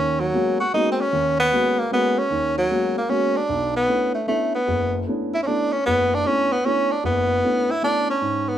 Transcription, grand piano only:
Already playing: D#2 D#3
0.34 G#3 A#3 B3 C#4 F#4
0.74 G#3 A#3 B3 C#4 F#4
1.13 D#2 D#3
1.52 G#3 A#3 B3 C#4 F#4
1.91 G#3 A#3 B3 C#4 F#4
2.31 D#2
2.70 G#3 A#3 B3 C#4 F#4
3.09 G#3 A#3 B3 C#4 F#4
3.49 B1
3.88 A3 B3 C#4 D4 E4
4.27 A3 B3 C#4 D4 E4
4.67 F#1
5.07 A3 B3 C#4 D4 E4
5.47 A3 B3 C#4 D4 E4
5.87 F#1
6.25 A3 B3 C#4 D4 E4
6.65 A3 B3 C#4 D4 E4
7.04 F#1
7.44 A3 B3 C#4 D4 E4
7.82 A3 B3 C#4 D4 E4
8.22 G#2

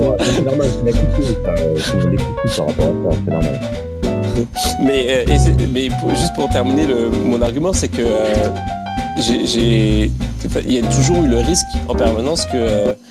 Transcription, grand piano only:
0.03 D5
0.20 F#3 A3 C4 F#4 C#5
0.35 C5
0.52 D5
0.62 A3 B3 D4 E4 B4
0.96 D5
1.14 C5
1.27 B4
1.44 D5
1.58 B4
1.88 C#5
2.06 C5
2.20 A#4
2.37 C#5
2.51 C5
2.79 G3 A3 C4 D#4
3.31 E5
3.63 D5
3.76 B4
4.02 F#3 G#3 B3 D4
4.07 E5
4.56 F#5
4.86 E5
4.99 C5
5.27 F#3 A3 C4 E4 F#5
5.91 F#5
6.07 F#3 A3 B3 D4 G5
6.22 F5
6.40 F#5
6.68 G3 A3 C4 D#4
7.11 G3 A3 C4 D#4
8.04 G3 A3 D4 F#4
8.39 F5
8.56 G5
8.70 F5
8.86 G5
9.27 F#3 A3 C4 E4
10.81 A3 B3 D4 E4
10.86 F5
11.04 G5
11.17 E5
11.35 G5
11.94 G3 A#3 D4 D#4
12.39 D#5
12.50 F5
12.61 D#5
12.72 D5
12.85 F#3 A3 B3 D4

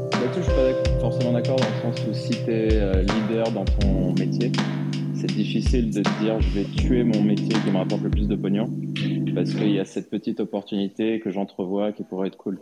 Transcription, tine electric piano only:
Already playing: B2 C3 E3 G4 D5 E5
0.49 E4 C5
0.86 B2 C3 E3
3.80 D3 G3 B3
3.86 C4 D4
3.94 E4
6.76 D3 G3 B3
6.81 C4 D#4
6.90 E4
9.00 D3 G3 B3 C4 D#4
9.11 E4

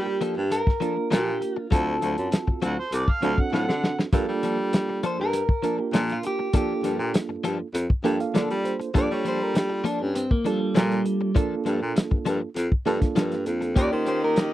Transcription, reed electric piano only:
Already playing: A#3 D4 F4 A#4
0.81 A#3 D4 F4 A#4
1.72 C4 F4 F#4 A4
3.22 C4 D4 F#4 A4
4.13 A#3 D4 F4 A4
5.63 A#3 D4 F4 A#4
6.53 A#3 D4 F4 A4
8.04 A#3 D4 F4 A4 G5
8.21 F5
8.35 D5
8.65 C5
8.95 A#3 D4 F4 A4
10.46 A#3 D4 F4 A4
11.35 A#3 D4 F4 A4
12.86 A#3 D4 F4 A4
13.75 A#3 C#4 F4 G4

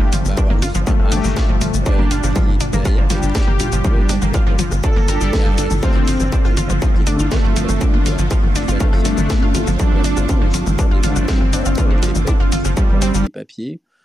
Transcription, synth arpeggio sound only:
0.00 F3 F4
0.13 F3 F4
0.37 D4 D5
0.50 A#3 A#4
0.62 F4 F5
0.75 F3 F4
0.87 F3 F4
1.12 D4 D5
1.24 A#3 A#4
1.37 F4 F5
1.49 F3 F4
1.61 F3 F4
1.86 D4 D5
1.99 A#3 A#4
2.11 F4 F5
2.23 F3 F4
2.36 F3 F4
2.61 D4 D5
2.73 A#3 A#4
2.85 F4 F5
2.98 F3 F4
3.10 F3 F4
3.35 D4 D5
3.47 A#3 A#4
3.60 F4 F5
3.72 F3 F4
3.84 F3 F4
4.09 D4 D5
4.22 A#3 A#4
4.34 F4 F5
4.47 F3 F4
4.59 F3 F4
4.84 D4 D5
4.96 A#3 A#4
5.08 A#4 A#5
5.21 D4 D5
5.46 G3 G4
5.58 D4 D5
5.83 F4 F5
5.95 F3 F4
6.08 F3 F4
6.32 D4 D5
6.45 F4 F5
6.57 F4 F5
6.70 F3 F4
6.82 F3 F4
7.07 D4 D5
7.19 F4 F5
7.32 F4 F5
7.44 F3 F4
7.56 F3 F4
7.81 D4 D5
7.94 F4 F5
8.06 F4 F5
8.19 F3 F4
8.31 F3 F4
8.56 D4 D5
8.68 F4 F5
8.80 F4 F5
8.93 F3 F4
9.05 F3 F4
9.30 D4 D5
9.42 F4 F5
9.55 F4 F5
9.67 F3 F4
9.80 F3 F4
10.04 D4 D5
10.17 F4 F5
10.29 F4 F5
10.42 F3 F4
10.54 F3 F4
10.79 D4 D5
10.91 F4 F5
11.04 F4 F5
11.16 F3 F4
11.28 F3 F4
11.53 D4 D5
11.66 F4 F5
11.78 F4 F5
11.90 F3 F4
12.03 F3 F4
12.27 D4 D5
12.40 F4 F5
12.52 F4 F5
12.65 F3 F4
12.77 F3 F4
13.02 C4 C5
13.14 F3 F4

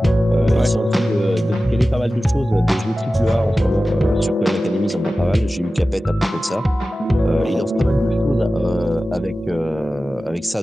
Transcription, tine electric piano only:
0.02 A2 A3 F#4 B4
0.07 C#5
0.46 A2 A3 F#4
0.50 B4 C#5
2.25 G#5
2.52 F#5
2.97 E5
3.15 C#5
3.41 A4
3.57 G#3 E4 F#4 B4
3.61 C5
4.00 G#3 E4 F#4 B4
4.05 D5
6.05 E6
6.22 C6
6.49 B5
6.66 F#5
6.92 E5
7.00 A3
7.05 E4
7.09 F#4
7.14 B4
7.19 C#5
7.70 A3
7.75 E4
7.80 F#4
7.84 B4
7.89 C#5

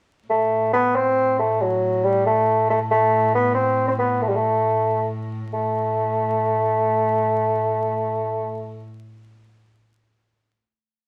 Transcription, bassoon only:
0.29 A3
0.73 B3
0.95 C4
1.39 A3
1.61 F#3
2.04 G3
2.26 A3
2.70 A3
2.91 A3
3.35 B3
3.54 C4
3.88 C4
3.99 B3
4.22 A3
4.28 G3
4.35 A3
5.53 A3

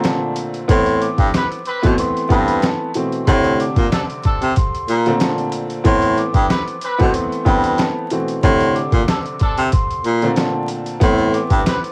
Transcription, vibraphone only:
0.04 A5
0.69 C6
1.01 D6
1.99 C6
2.30 B5
2.63 A5
3.25 C6
3.60 D6
4.57 C6
4.90 A#5
5.20 A5
5.86 C6
6.18 D6
7.14 C6
7.46 B5
7.79 A5
8.43 C6
8.75 D6
9.73 C6
10.06 A#5
10.37 A5
11.01 C6
11.34 D6

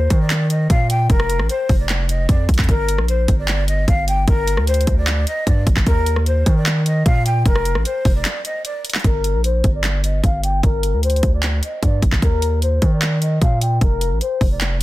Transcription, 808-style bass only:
0.10 D#3
0.70 A#2
1.10 F1
1.40 A1
1.69 F1
2.29 F2
2.49 C2
2.59 F2
2.69 G1
2.98 A#1
3.28 G1
3.88 G1
4.28 G1
4.57 D2
4.87 D2
5.47 G2
5.67 G1
5.77 G1
5.87 D#2
6.46 D#3
7.06 A#2
7.46 F1
7.75 A1
8.05 F1
9.04 G1
9.34 A#1
9.64 G1
10.24 G1
10.63 G1
10.93 D2
11.23 D2
11.83 G2
12.02 G1
12.12 G1
12.22 D#2
12.82 D#3
13.42 A#2
13.81 F1
14.11 A1
14.41 F1

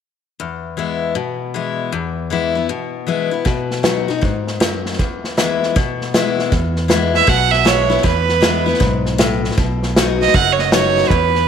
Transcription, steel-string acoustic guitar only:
0.40 E2
0.77 E3 G#3 B3 E4
1.15 B2
1.54 E3 G#3 B3 E4
1.92 E2
2.30 E3 G#3 B3 E4
2.55 B3 E4
2.69 B2
3.07 E3 G#3 B3 E4
3.31 B3 E4
3.45 B2
3.83 F#3 B3 D#4 F#4
4.08 D#4 F#4
4.21 G#2
4.60 F#2
5.00 E2
5.37 E3 G#3 B3 E4
5.76 B2
6.14 E3 G#3 B3 E4
6.52 E2
6.88 E3 G#3 B3 E4
7.27 B2
7.64 E3 G#3 B3 E4
7.90 B3 E4
8.03 E2
8.41 E3 G#3 B3 E4
8.66 B3 E4
8.80 G#2
9.18 A2
9.58 B2
9.97 F#3 B3 D#4 F#4
10.34 F#2
10.72 F#3 B3 D#4 F#4
11.11 E2

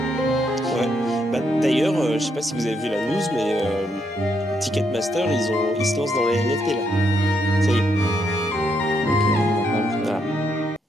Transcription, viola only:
Already playing: C4
0.79 A#3
1.38 G3
1.95 D4
2.24 C4
2.81 A#4
3.37 A#4
3.63 G#4
3.91 G#4
4.17 G4
4.46 G4
4.72 F4
4.98 F4
5.53 F4
6.08 F4
6.60 F4
6.89 D#4
7.16 D#4
7.43 D#4
7.69 D#4
7.98 G#4
8.26 G#4
8.54 G4
8.79 G4
9.08 F4
9.37 F4
9.65 D4
9.92 D4
10.23 D#4
10.52 D#4

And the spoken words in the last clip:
Ouais. Bah, d'ailleurs, euh, je sais pas si vous avez vu la news, mais euh, Ticketmaster, ils, ont, ils se lancent dans les NFT là. Ça y est. Ok. On a parlé ce matin. Ah.